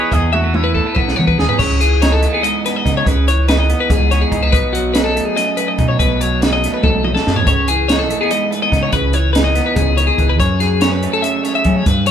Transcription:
Already playing: clean electric guitar E2 E3 B3 D#4 G#4 C#5, trumpet B4
0.12 fingered electric bass E2, clean electric guitar E2 B3 D#5, trumpet G#4, kick, closed hi-hat
0.33 clean electric guitar A3 E5, trumpet F#4, high tom
0.44 clean electric guitar B3
0.53 clean electric guitar E3 C#5, trumpet E4, high tom
0.64 clean electric guitar B4
0.74 clean electric guitar A3 A4, kick
0.86 clean electric guitar B3
0.95 fingered electric bass B1, clean electric guitar B3 B4, kick
1.08 snare
1.16 fingered electric bass E3, clean electric guitar B3 C#5, mid tom
1.27 clean electric guitar B4, kick
1.38 fingered electric bass D#2, clean electric guitar G#4, snare
1.49 clean electric guitar B4, floor tom
1.59 fingered electric bass C#2, clean electric guitar C#3 C#5, kick, crash
1.81 clean electric guitar E3 G#4, closed hi-hat
2.02 clean electric guitar D#4 C#5, snare, closed hi-hat
2.12 clean electric guitar A4
2.23 clean electric guitar A3, closed hi-hat
2.33 clean electric guitar B3 G#4
2.43 clean electric guitar G#2 D#5, closed hi-hat
2.66 clean electric guitar B3 B4, snare, closed hi-hat
2.76 clean electric guitar D#5
2.85 fingered electric bass C#3, clean electric guitar D#4, kick, snare, closed hi-hat
2.97 clean electric guitar C#5
3.06 fingered electric bass C#2, clean electric guitar C#3 B4, kick, closed hi-hat
3.27 clean electric guitar E3 C#5, closed hi-hat
3.49 clean electric guitar D#4 B4, snare, closed hi-hat
3.59 clean electric guitar D#5
3.70 clean electric guitar B3, closed hi-hat
3.80 clean electric guitar B4
3.89 fingered electric bass C#2, clean electric guitar G#2 G#4, kick, snare, closed hi-hat
4.11 clean electric guitar B3 C#5, snare, closed hi-hat
4.21 clean electric guitar G#4
4.31 fingered electric bass C#2, clean electric guitar D#4, kick, closed hi-hat
4.43 clean electric guitar B4
4.52 fingered electric bass B1, clean electric guitar B2 B4, kick, closed hi-hat
4.73 clean electric guitar F#3 F#4, closed hi-hat
4.94 clean electric guitar D#4 B4, snare, closed hi-hat
5.04 clean electric guitar A4
5.16 clean electric guitar A3, closed hi-hat
5.25 clean electric guitar G#4
5.36 clean electric guitar F#2 D#5, snare, closed hi-hat
5.57 clean electric guitar A3 B4, closed hi-hat
5.68 clean electric guitar D#5
5.78 fingered electric bass B2, clean electric guitar D#4, kick, closed hi-hat
5.88 clean electric guitar C#5
5.99 fingered electric bass B1, clean electric guitar B2 B4, kick, closed hi-hat
6.21 clean electric guitar F#3 C#5, closed hi-hat
6.41 clean electric guitar D#4 B4, snare, closed hi-hat
6.53 clean electric guitar D#5
6.64 clean electric guitar A3, snare, closed hi-hat
6.74 clean electric guitar B4
6.83 fingered electric bass B1, clean electric guitar G#2 A4, kick, high tom
7.04 clean electric guitar A2 D#5, mid tom
7.14 clean electric guitar A4, snare
7.27 fingered electric bass F#2, clean electric guitar B2, snare
7.36 clean electric guitar C#5, floor tom
7.47 fingered electric bass C#2, clean electric guitar C#3 C#5, kick, closed hi-hat
7.68 clean electric guitar E3 G#4, closed hi-hat
7.88 clean electric guitar D#4 C#5, snare, closed hi-hat
7.99 clean electric guitar A4
8.10 clean electric guitar A3, closed hi-hat
8.21 clean electric guitar B3 G#4
8.31 clean electric guitar G#2 D#5, closed hi-hat
8.51 clean electric guitar A3 B4, closed hi-hat
8.62 clean electric guitar B3 D#5
8.72 fingered electric bass C#3, clean electric guitar D#4, kick, snare, closed hi-hat
8.83 clean electric guitar C#5
8.92 fingered electric bass C#2, clean electric guitar C#3 B4, kick, closed hi-hat
9.13 clean electric guitar E3 C#5, closed hi-hat
9.33 clean electric guitar D#4 B4, snare, closed hi-hat
9.44 clean electric guitar D#5
9.55 clean electric guitar B3, snare, closed hi-hat
9.66 clean electric guitar B4
9.76 fingered electric bass C#2, clean electric guitar C#3 G#4, kick, closed hi-hat
9.97 clean electric guitar D#3 C#5, closed hi-hat
10.07 clean electric guitar G#4
10.18 fingered electric bass C#2, clean electric guitar E3, kick, closed hi-hat
10.29 clean electric guitar B4
10.38 clean electric guitar F#2 C#5, fingered electric bass F#2, kick, closed hi-hat
10.60 clean electric guitar F#3 G#4, snare, closed hi-hat
10.81 clean electric guitar C#4 C#5, snare, closed hi-hat
10.92 clean electric guitar B4
11.03 clean electric guitar A3, closed hi-hat
11.13 clean electric guitar A4
11.22 clean electric guitar C#3 E5, closed hi-hat
11.44 clean electric guitar A3 C#5, snare, closed hi-hat
11.55 clean electric guitar E5
11.64 fingered electric bass F#3, clean electric guitar C#4, kick, closed hi-hat
11.76 clean electric guitar C#5
11.86 fingered electric bass G2, clean electric guitar G2 B4, kick, closed hi-hat
12.06 clean electric guitar C#5, closed hi-hat

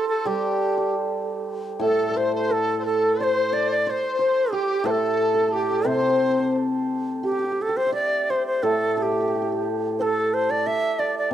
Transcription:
Already playing: hammered dulcimer E4 G4 A4 C5
0.09 xiao A4, dizi A4
0.25 hammered dulcimer G3 G4, dizi G4, xiao G4
0.78 hammered dulcimer G4
1.79 hammered dulcimer A2 A4, dizi A4
1.84 xiao A4
2.10 hammered dulcimer D5
2.16 hammered dulcimer C5, dizi C5, xiao C5
2.35 dizi C5, xiao C5
2.50 hammered dulcimer A4, dizi A4, xiao A4
2.78 dizi C5
2.84 dizi A4, xiao A4
3.19 dizi C5, hammered dulcimer C5, xiao D5
3.24 xiao C5
3.53 hammered dulcimer D5, xiao D5
3.71 xiao D5
3.79 dizi D5
3.85 hammered dulcimer C5, dizi C5, xiao D5
3.90 xiao C5
4.19 hammered dulcimer C5, xiao C5
4.52 xiao G4, hammered dulcimer G4, dizi G4
4.84 hammered dulcimer A2 A4, dizi A4, xiao C5
4.91 xiao A4
5.34 hammered dulcimer A4
5.42 hammered dulcimer A4
5.48 dizi G4, hammered dulcimer A4
5.53 xiao G4, hammered dulcimer A4
5.63 hammered dulcimer A4
5.71 hammered dulcimer A4
5.80 dizi D5
5.85 hammered dulcimer C3 C5, xiao C5, dizi C5
5.94 hammered dulcimer C5
6.02 hammered dulcimer C5
6.08 hammered dulcimer C5
6.16 hammered dulcimer C5
6.23 hammered dulcimer C5
6.30 hammered dulcimer C5
6.39 hammered dulcimer C5
7.23 hammered dulcimer G4, xiao G4
7.32 hammered dulcimer G4
7.39 hammered dulcimer G4
7.44 hammered dulcimer G4
7.52 hammered dulcimer G4
7.61 hammered dulcimer G4, xiao A4
7.69 hammered dulcimer G4
7.77 hammered dulcimer G4, xiao C5
7.87 hammered dulcimer E5
7.92 hammered dulcimer D5, xiao D5
8.30 hammered dulcimer C5, xiao C5
8.47 xiao C5
8.63 hammered dulcimer A2 A4, xiao A4
8.97 hammered dulcimer G4, xiao A4
9.02 xiao G4, hammered dulcimer G4
9.12 hammered dulcimer G4
9.20 hammered dulcimer G4
9.27 hammered dulcimer G4
9.35 hammered dulcimer G4
9.42 hammered dulcimer G4
9.52 hammered dulcimer G4
9.99 hammered dulcimer A4, xiao A4 C5
10.34 xiao C5
10.50 hammered dulcimer D5, xiao D5
10.67 hammered dulcimer E5, xiao E5
10.99 hammered dulcimer D5, xiao D5
11.18 xiao D5
11.31 hammered dulcimer C3

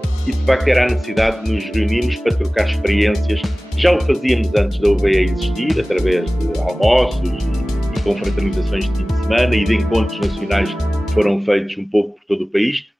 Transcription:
0.03 analog synth bass D2, analog synth pad A3 D4 E4, kick, closed hi-hat, crash
0.18 closed hi-hat
0.32 analog synth bass D2, closed hi-hat
0.47 closed hi-hat
0.60 analog synth bass D2, closed hi-hat
0.74 closed hi-hat
0.89 analog synth bass D2, closed hi-hat
1.04 closed hi-hat
1.17 analog synth bass D1, kick, snare, closed hi-hat
1.32 closed hi-hat
1.45 analog synth bass D2, closed hi-hat
1.60 closed hi-hat
1.74 analog synth bass D2, closed hi-hat
1.88 closed hi-hat
2.02 analog synth bass D2, closed hi-hat
2.16 closed hi-hat
2.30 analog synth bass D2, kick, closed hi-hat
2.45 closed hi-hat
2.59 analog synth bass D2, closed hi-hat
2.73 closed hi-hat
2.87 analog synth bass D2, closed hi-hat
3.01 closed hi-hat
3.15 analog synth bass D2, closed hi-hat
3.29 closed hi-hat
3.44 analog synth bass D2, kick, snare, closed hi-hat
3.58 closed hi-hat
3.72 analog synth bass D2, closed hi-hat
3.86 closed hi-hat
4.00 analog synth bass D2, closed hi-hat
4.15 closed hi-hat
4.28 analog synth bass D2, closed hi-hat
4.44 closed hi-hat
4.56 analog synth bass A#1, analog synth pad D3 F3 A#3 F4, kick, closed hi-hat
4.71 closed hi-hat
4.85 analog synth bass A#1, closed hi-hat
4.99 closed hi-hat
5.13 analog synth bass A#1, closed hi-hat
5.27 closed hi-hat
5.42 analog synth bass A#1, closed hi-hat
5.55 closed hi-hat
5.70 analog synth bass A#2, kick, snare, closed hi-hat
5.84 closed hi-hat
5.98 analog synth bass A#1, closed hi-hat
6.12 closed hi-hat
6.26 analog synth bass A#1, closed hi-hat
6.41 closed hi-hat
6.55 analog synth bass A#1, closed hi-hat
6.69 closed hi-hat
6.83 analog synth bass A1, analog synth pad C3 E3 G3 E4, kick, closed hi-hat
6.98 closed hi-hat
7.11 analog synth bass A1, closed hi-hat
7.25 closed hi-hat
7.40 analog synth bass A1, closed hi-hat
7.54 closed hi-hat
7.68 analog synth bass A1, closed hi-hat
7.83 closed hi-hat
7.95 analog synth bass A1, kick, snare, closed hi-hat
8.11 closed hi-hat
8.24 analog synth bass A1, snare, closed hi-hat
8.39 closed hi-hat
8.53 analog synth bass A1, closed hi-hat
8.67 closed hi-hat
8.81 analog synth bass A1, closed hi-hat
8.95 closed hi-hat
9.09 analog synth bass D2, fm electric piano A3 D4 E4 A4, analog synth pad D4, analog synth lead E4, kick, closed hi-hat
9.23 closed hi-hat
9.38 analog synth bass D2, closed hi-hat
9.52 fm electric piano A3 D4 E4 A4, closed hi-hat
9.66 analog synth bass D2, analog synth lead E4, closed hi-hat
9.80 closed hi-hat
9.94 analog synth bass D2, fm electric piano A3 D4 E4 A4, closed hi-hat
10.09 closed hi-hat
10.23 analog synth bass D1, kick, snare, closed hi-hat
10.37 fm electric piano A3 D4 E4 G4, closed hi-hat
10.51 analog synth bass D2, analog synth lead E4, closed hi-hat
10.65 closed hi-hat
10.79 analog synth bass D2, closed hi-hat
10.93 fm electric piano A3 D4 E4 A4, closed hi-hat
11.08 analog synth bass D2, closed hi-hat
11.22 closed hi-hat

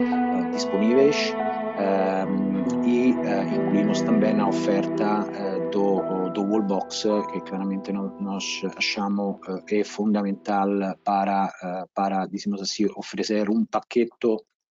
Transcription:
Already playing: grand piano E2 A4 B4 F#5, cello B3
0.12 grand piano F#5
0.51 cello A3, grand piano B4
0.94 grand piano A4
1.39 grand piano F#5
1.83 grand piano B4
2.23 grand piano E2, cello E3
2.66 grand piano B2
3.08 grand piano E3
3.52 grand piano G3
3.98 grand piano B3
4.46 grand piano E4
4.94 grand piano G4
5.44 grand piano B4
5.98 grand piano E5
6.54 grand piano G5
7.10 grand piano B5

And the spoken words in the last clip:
uh, disponíveis. Um, e uh, incluímos também a oferta uh, do, do Wallbox, que claramente no, nós achamos uh, é fundamental para, para digamos assim, oferecer um paquete